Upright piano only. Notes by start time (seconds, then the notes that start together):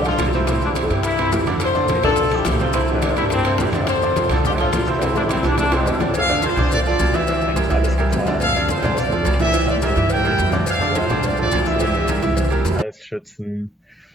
0.06 F3 F4 A4
0.34 C3 C4 C5
0.48 C3 C4 C5
0.62 E3 E4 G4
0.90 E3 E4 G4
1.19 C3 C4 C5
1.33 E3 E4 G4
1.47 D3 D4 D5
1.75 D3 D4 D5
1.90 F3 F4 A4
2.04 D3 D4 D5
2.32 F3 F4 A4
2.60 C3 C4 C5
2.75 C3 C4 C5
2.89 E3 E4 G4
3.17 E3 E4 G4
3.46 C3 C4 C5
3.61 E3 E4 G4
3.74 D3 D4 D5
4.03 D3 D4 D5
4.17 F3 F4 A4
4.31 D3 D4 D5
4.59 F3 F4 A4
4.87 C3 C4 C5
5.02 C3 C4 C5
5.16 E3 E4 G4
5.44 E3 E4 G4
5.73 C3 C4 C5
5.87 E3 E4 G4
6.00 D3 D4 D5
6.29 D3 D4 D5
6.43 F3 F4 A4
6.58 D3 D4 D5
6.86 F3 F4 A4
7.14 E3 E4 E5
7.28 E3 E4 E5
7.56 G3 G4 A#4
7.71 E3 E4 E5
7.99 G3 G4 A#4
8.27 D3 D4 D5
8.56 D3 D4 D5
8.70 F3 F4 A4
8.84 D3 D4 D5
9.12 F3 F4 A4
9.40 E3 E4 E5
9.54 E3 E4 E5
9.82 G3 G4 A#4
9.97 E3 E4 E5
10.24 G3 G4 A#4
10.53 D3 D4 D5
10.81 D3 D4 D5
10.96 F3 F4 A4
11.10 D3 D4 D5
11.38 F3 F4 A4
11.66 E3 E4 E5
11.81 E3 E4 E5
12.09 G3 G4 A#4
12.22 E3 E4 E5
12.51 G3 G4 A#4
12.79 D3 D4